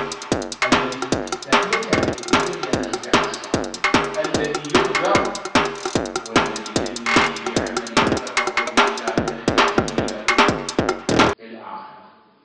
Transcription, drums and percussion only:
0.12 closed hi-hat medium
0.22 closed hi-hat soft
0.32 kick loud
0.32 closed hi-hat medium
0.42 closed hi-hat soft
0.52 closed hi-hat medium
0.62 closed hi-hat soft
0.62 struck metal medium
0.72 kick loud
0.72 snare loud
0.72 closed hi-hat medium
0.92 closed hi-hat soft
1.02 cross-stick medium
1.02 closed hi-hat soft
1.12 kick loud
1.12 closed hi-hat medium
1.27 closed hi-hat soft
1.32 cross-stick medium
1.32 closed hi-hat medium
1.42 closed hi-hat soft
1.53 snare loud
1.53 closed hi-hat medium
1.63 closed hi-hat soft
1.73 cross-stick soft
1.73 closed hi-hat medium
1.73 struck metal medium
1.83 closed hi-hat soft
1.93 kick loud
1.93 closed hi-hat medium
1.93 struck metal medium
1.98 kick medium
2.03 kick medium
2.03 cross-stick soft
2.03 closed hi-hat soft
2.08 kick medium
2.13 closed hi-hat soft
2.18 closed hi-hat soft
2.23 cross-stick soft
2.23 closed hi-hat soft
2.26 cross-stick soft
2.28 cross-stick soft
2.28 closed hi-hat soft
2.31 kick loud
2.31 cross-stick soft
2.31 snare loud
2.31 closed hi-hat medium
2.40 cross-stick soft
2.40 closed hi-hat medium
2.43 closed hi-hat soft
2.46 closed hi-hat medium
2.53 closed hi-hat soft
2.63 cross-stick soft
2.63 closed hi-hat soft
2.73 kick loud
2.73 closed hi-hat medium
2.83 closed hi-hat soft
2.93 cross-stick medium
2.93 closed hi-hat medium
3.03 closed hi-hat soft
3.14 kick medium
3.14 snare loud
3.14 closed hi-hat medium
3.24 closed hi-hat soft
3.34 closed hi-hat medium
3.44 closed hi-hat soft
3.54 kick loud
3.54 closed hi-hat medium
3.64 closed hi-hat soft
3.74 closed hi-hat medium
3.84 closed hi-hat soft
3.84 struck metal medium
3.94 kick loud
3.94 snare loud
3.94 closed hi-hat medium
4.04 closed hi-hat soft
4.14 closed hi-hat soft
4.24 cross-stick soft
4.24 closed hi-hat soft
4.34 kick medium
4.34 closed hi-hat medium
4.45 closed hi-hat soft
4.55 cross-stick medium
4.55 closed hi-hat medium
4.65 closed hi-hat soft
4.70 closed hi-hat soft
4.75 kick loud
4.75 snare loud
4.75 closed hi-hat medium
4.80 closed hi-hat soft
4.85 closed hi-hat soft
4.95 cross-stick soft
4.95 closed hi-hat medium
4.95 struck metal medium
4.97 cross-stick soft
5.00 cross-stick soft
5.02 cross-stick soft
5.02 closed hi-hat soft
5.07 cross-stick soft
5.10 cross-stick soft
5.12 kick loud
5.12 cross-stick soft
5.12 closed hi-hat medium
5.12 struck metal medium
5.25 cross-stick soft
5.25 closed hi-hat soft
5.35 closed hi-hat medium
5.45 cross-stick soft
5.45 closed hi-hat soft
5.55 kick medium
5.55 snare loud
5.55 closed hi-hat medium
5.65 cross-stick soft
5.65 closed hi-hat soft
5.75 closed hi-hat soft
5.78 closed hi-hat soft
5.80 closed hi-hat soft
5.83 cross-stick medium
5.83 closed hi-hat soft
5.85 closed hi-hat soft
5.88 closed hi-hat soft
5.90 closed hi-hat soft
5.93 kick loud
5.93 closed hi-hat soft
5.95 closed hi-hat medium
6.06 closed hi-hat soft
6.16 cross-stick medium
6.16 closed hi-hat medium
6.26 closed hi-hat soft
6.36 kick loud
6.36 snare loud
6.36 closed hi-hat medium
6.46 closed hi-hat soft
6.56 closed hi-hat medium
6.66 closed hi-hat soft
6.76 kick loud
6.76 closed hi-hat medium
6.86 closed hi-hat soft
6.96 closed hi-hat medium
7.06 closed hi-hat soft
7.06 struck metal soft
7.09 struck metal soft
7.11 struck metal medium
7.14 kick loud
7.14 snare loud
7.14 closed hi-hat medium
7.14 struck metal medium
7.16 struck metal medium
7.19 struck metal medium
7.21 struck metal medium
7.24 closed hi-hat soft
7.24 struck metal medium
7.36 closed hi-hat soft
7.46 cross-stick medium
7.46 closed hi-hat soft
7.56 kick loud
7.56 closed hi-hat medium
7.67 closed hi-hat soft
7.77 cross-stick medium
7.77 closed hi-hat medium
7.87 closed hi-hat soft
7.97 kick soft
7.97 snare loud
7.97 closed hi-hat loud
8.02 kick medium
8.07 kick medium
8.07 closed hi-hat soft
8.12 kick medium
8.17 cross-stick soft
8.17 closed hi-hat medium
8.27 closed hi-hat soft
8.37 closed hi-hat medium
8.37 struck metal medium
8.47 cross-stick medium
8.47 closed hi-hat soft
8.57 struck metal medium
8.67 cross-stick soft
8.67 closed hi-hat soft
8.77 snare loud
8.77 closed hi-hat medium
8.87 cross-stick soft
8.87 closed hi-hat soft
8.97 closed hi-hat soft
9.08 cross-stick medium
9.08 closed hi-hat soft
9.18 kick loud
9.28 cross-stick medium
9.28 closed hi-hat soft
9.48 kick loud
9.48 closed hi-hat medium
9.58 snare loud
9.68 closed hi-hat soft
9.78 kick loud
9.78 cross-stick medium
9.88 closed hi-hat medium
9.98 kick medium
10.08 closed hi-hat medium
10.28 closed hi-hat medium
10.28 struck metal medium
10.38 cross-stick medium
10.38 snare loud
10.48 kick loud
10.48 closed hi-hat medium
10.69 closed hi-hat medium
10.79 kick loud
10.89 cross-stick medium
10.89 closed hi-hat soft
11.09 kick medium
11.09 closed hi-hat medium
11.11 kick medium
11.14 kick medium
11.16 kick medium
11.19 kick medium
11.19 snare loud
11.21 kick medium
11.24 kick loud
11.26 kick loud
11.26 closed hi-hat soft

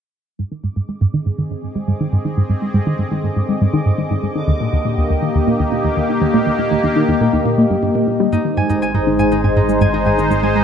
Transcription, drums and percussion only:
8.33 cabasa soft
8.70 cabasa medium
8.82 cabasa soft
9.19 cabasa medium
9.19 low woodblock medium
9.32 cabasa soft
9.69 cabasa medium
9.81 cabasa soft
10.06 low woodblock medium
10.18 cabasa medium
10.31 cabasa soft

